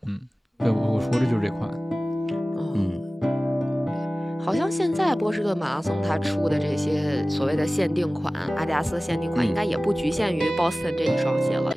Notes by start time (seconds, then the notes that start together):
0.60 C3 G3 D4 E4
0.99 B3
1.13 D4
1.25 E3
1.91 E4
2.31 G3
3.21 C3 G3 D4 E4
3.61 D4
3.87 E3
4.54 E4
4.93 G3
5.84 G2 B3 D4 G4
6.25 D4
6.49 D3
7.16 G4
7.56 B3
8.46 E2 G3 B3 G4
8.86 B3
9.11 E3
9.77 G4
10.16 G3
10.40 B4
11.06 C3 E3 G3 D4 C5
11.10 E4
11.46 G3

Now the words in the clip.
嗯，对我我说的就是这款。嗯，嗯，好像现在波士顿马拉松它出的这些所谓的限定款，阿迪达斯限定款，应嗯该也不局限于 Boston 这一双鞋了。